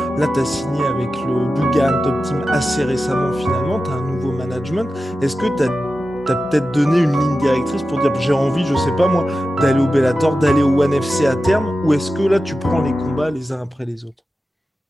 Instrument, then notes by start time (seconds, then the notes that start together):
grand piano
Already playing: E2 C#5 C#6
0.09 G3
0.22 C#4 B4 B5
0.38 E4
0.52 G3
0.67 C#4
0.79 C#5 C#6
0.94 G3
1.08 C#4
1.21 E4
1.35 G3
1.49 C#4
1.59 E2 C#5 C#6
1.76 F#3
1.88 A#3 E5 E6
2.04 F#4
2.19 F#3
2.34 A#3
2.47 D2 F#5 F#6
2.65 F#3
2.80 B3
2.96 F#4
3.11 F#3 D5 D6
3.29 B3
3.45 F#2 C#5 C#6
3.62 F#3
3.80 A#3
3.96 F#4
4.13 F#3
4.29 A#3
4.63 F#3
4.79 A#3
4.95 F#4
5.11 F#3
5.25 A#3
5.38 B1 B4 B5
5.54 F#3
5.66 B3 D5 D6
5.83 F#4
5.98 F#3
6.14 B3
6.26 E5 E6
6.43 F#3
6.58 B3
6.73 F#4
6.85 F#3 D5 D6
7.02 B3
7.14 E2 C#5 C#6
7.31 G3
7.42 C#4 B4 B5
7.58 E4
7.72 G3
7.86 C#4
7.97 C#5 C#6
8.11 G3
8.24 C#4
8.38 E4
8.49 G3
8.63 C#4
8.74 F#2 A#4 A#5
8.90 F#3
9.02 A#3 C#5 C#6
9.18 C#4
9.31 F#3
9.45 A#3
9.57 G2 E5 E6
9.73 E3
9.88 B3
10.03 E4
10.16 E3 B4 B5
10.33 B3
10.46 F#2 C#5 C#6
10.64 F#3
10.79 B3
10.95 E4
11.10 F#3 B4 B5
11.28 B3
11.45 F#2 A#4 A#5
11.66 F#3
11.86 C#4
12.06 E4
12.28 F#3
12.48 C#4
12.64 B1 F#2 F#3 B3 D4 F#4 B5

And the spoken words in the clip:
Là, tu as signé avec le Bulgarian Top Team assez récemment, finalement. Tu as un nouveau management. Est-ce que tu as, peut-être donné une ligne directrice pour dire j'ai envie, je sais pas moi, d'aller au Bellator, d'aller au One à terme? Ou est-ce que là, tu prends les combats les uns après les autres?